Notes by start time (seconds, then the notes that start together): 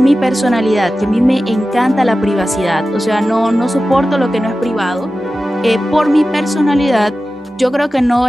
Already playing: G3 D4 F#4 B4
1.68 D4 E4 A4
3.32 F#3 C#4 E4
4.95 G3 D4 F#4 B4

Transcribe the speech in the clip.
mi personalidad, que a mí me encanta la privacidad, o sea, no, no soporto lo que no es privado, eh, por mi personalidad, yo creo que no